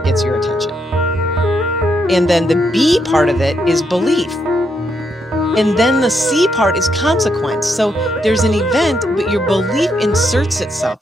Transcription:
0.00 1.82 D#2 medium
0.00 2.41 A#2 medium
0.00 0.64 D#3 medium
0.00 0.66 G#4 medium
0.04 tabla na loud
0.04 tabla ge medium
0.49 tabla na medium
0.64 1.24 D#3 medium
0.71 tabla na medium
0.92 1.13 A#4 medium
0.92 tabla na medium
0.92 tabla ge medium
1.15 1.38 A#4 medium
1.15 tabla ge soft
1.24 3.00 D#3 medium
1.37 1.44 A#4 medium
1.37 tabla na medium
1.37 tabla ge medium
1.43 1.62 G#4 medium
1.60 1.84 A#4 medium
1.81 4.18 D#2 medium
1.81 2.06 G#4 loud
1.81 tabla na medium
1.81 tabla ge medium
2.05 2.29 F4 medium
2.25 2.50 D#4 medium
2.25 tabla tin medium
2.25 tabla ge medium
2.41 4.77 A#2 medium
2.49 2.70 F4 medium
2.70 3.04 D#4 medium
2.70 tabla te medium
2.81 tabla te medium
2.93 tabla ke medium
3.00 3.59 D#3 medium
3.00 3.39 F4 medium
3.00 tabla te medium
3.15 tabla na medium
3.15 tabla ge medium
3.36 3.58 D#4 medium
3.36 tabla ge medium
3.58 5.36 D#3 medium
3.58 3.63 G#4 medium
3.58 tabla na medium
3.62 3.82 F4 medium
3.80 4.03 D#4 medium
4.02 4.23 F4 medium
4.02 tabla tin medium
4.18 6.54 D#2 medium
4.24 4.44 D#4 medium
4.46 4.66 F4 medium
4.46 tabla na medium
4.67 5.08 D#4 medium
4.77 7.12 A#2 medium
4.89 tabla te medium
5.00 tabla te medium
5.11 tabla ke medium
5.22 tabla te medium
5.32 5.55 D#4 medium
5.32 tabla na medium
5.32 tabla ge medium
5.36 5.94 D#3 medium
5.54 5.78 G#4 medium
5.54 5.58 A#4 medium
5.76 6.01 A#4 medium
5.76 tabla tin medium
5.76 tabla ge medium
5.94 7.72 D#3 medium
5.94 tabla na medium
5.99 6.19 C5 medium
6.20 7.10 A#4 medium
6.20 tabla na medium
6.54 8.89 D#2 medium
6.64 tabla na medium
6.64 tabla ge medium
6.86 tabla ge soft
7.07 7.74 G#4 medium
7.07 tabla na loud
7.07 tabla ge medium
7.12 9.46 A#2 medium
7.51 tabla na medium
7.72 8.30 D#3 medium
7.72 tabla na medium
7.95 8.07 C5 medium
7.95 tabla na medium
7.95 tabla ge medium
8.06 8.18 A#4 medium
8.17 8.29 D#5 medium
8.17 tabla te medium
8.28 10.05 D#3 medium
8.28 8.40 C5 medium
8.28 tabla ge medium
8.38 8.50 A#4 medium
8.38 tabla na medium
8.38 tabla ge medium
8.49 8.61 G#4 medium
8.59 8.73 C5 medium
8.71 8.83 A#4 medium
8.81 8.94 G#4 medium
8.81 tabla na medium
8.81 tabla ge medium
8.89 10.95 D#2 medium
8.89 9.05 A#4 medium
9.04 9.16 F4 medium
9.15 9.27 G#4 medium
9.26 9.35 A#4 medium
9.26 tabla tin medium
9.26 tabla ge medium
9.35 9.49 C5 medium
9.47 10.95 A#2 medium
9.47 9.60 G#4 medium
9.47 tabla na medium
9.58 9.70 A#4 medium
9.58 tabla ke medium
9.69 9.81 C5 medium
9.69 tabla na medium
9.79 9.92 D#5 medium
9.90 10.15 G#4 medium
10.05 10.64 D#3 medium
10.13 10.25 A#4 medium
10.13 tabla na medium
10.13 tabla ge medium
10.23 10.37 C5 medium
10.34 10.46 G#4 medium
10.34 tabla ge medium
10.56 tabla na medium
10.64 10.95 D#3 medium
10.79 10.95 D#5 loud

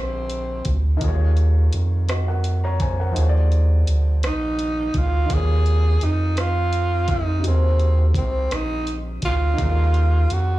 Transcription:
0.00 0.62 A#1 medium
0.00 0.95 C3 medium
0.00 0.76 C4 medium
0.00 0.96 D#4 soft
0.00 0.97 F#4 soft
0.00 0.98 G#4 soft
0.00 0.99 A#4 soft
0.00 1.00 C5 medium
0.30 closed hi-hat soft
0.65 0.98 D2 medium
0.65 kick medium
0.65 closed hi-hat soft
0.97 3.09 D#3 medium
0.97 3.10 D#4 medium
1.01 1.69 D#2 loud
1.01 2.06 F4 medium
1.01 2.08 G#4 medium
1.01 kick medium
1.01 closed hi-hat medium
1.06 2.09 A#4 medium
1.06 2.10 C#5 medium
1.37 closed hi-hat soft
1.73 3.12 F2 medium
1.73 closed hi-hat medium
2.09 2.26 F#4 soft
2.09 2.26 D#5 soft
2.09 cross-stick loud
2.09 closed hi-hat medium
2.28 2.62 A#4 soft
2.28 2.61 F#5 medium
2.44 closed hi-hat soft
2.64 2.80 C#5 medium
2.64 2.80 A#5 medium
2.80 2.98 C5 soft
2.80 2.98 G#5 medium
2.80 kick medium
2.80 closed hi-hat soft
3.00 3.33 A#4 soft
3.00 3.33 F#5 medium
3.12 5.24 F3 medium
3.12 5.25 D#4 medium
3.16 3.84 D#2 medium
3.16 5.26 G#4 medium
3.16 5.28 C5 medium
3.16 closed hi-hat medium
3.23 3.26 C#5 medium
3.29 5.33 D5 medium
3.52 closed hi-hat soft
3.87 4.26 D2 medium
3.87 closed hi-hat medium
4.23 4.91 A#1 medium
4.23 4.99 D#4 medium
4.23 cross-stick loud
4.23 closed hi-hat medium
4.59 closed hi-hat soft
4.94 5.27 D2 medium
4.94 5.35 F4 medium
4.94 kick medium
4.94 closed hi-hat soft
5.26 7.38 D#3 medium
5.26 7.39 D#4 soft
5.30 5.98 D#2 medium
5.30 7.41 F4 medium
5.30 6.06 G#4 loud
5.30 kick medium
5.30 closed hi-hat medium
5.34 7.42 A#4 soft
5.34 7.44 C#5 medium
5.66 closed hi-hat soft
6.01 7.47 F2 medium
6.01 6.41 D#4 medium
6.01 closed hi-hat soft
6.37 7.12 F4 medium
6.37 cross-stick loud
6.37 closed hi-hat medium
6.73 closed hi-hat soft
7.08 7.45 D#4 medium
7.08 kick medium
7.08 closed hi-hat soft
7.39 9.52 C3 medium
7.39 9.53 D#4 soft
7.44 8.12 D#2 loud
7.44 9.54 F#3 soft
7.44 8.13 C4 medium
7.44 9.55 G#4 soft
7.44 closed hi-hat medium
7.48 9.56 A#4 soft
7.48 9.58 C5 medium
7.79 closed hi-hat soft
8.14 8.47 C2 medium
8.14 8.55 C4 medium
8.14 kick medium
8.14 closed hi-hat medium
8.51 9.19 A#1 medium
8.51 8.97 D#4 medium
8.51 cross-stick loud
8.51 closed hi-hat medium
8.87 closed hi-hat soft
9.22 9.55 D2 medium
9.22 10.34 F4 loud
9.22 kick medium
9.22 closed hi-hat medium
9.54 10.59 D#3 soft
9.54 10.59 D#4 medium
9.58 10.26 D#2 medium
9.58 10.59 G#4 soft
9.58 10.59 F5 soft
9.58 kick medium
9.58 closed hi-hat medium
9.63 10.59 A#4 medium
9.94 closed hi-hat soft
10.30 10.59 F2 medium
10.30 10.59 F#4 medium
10.30 closed hi-hat medium

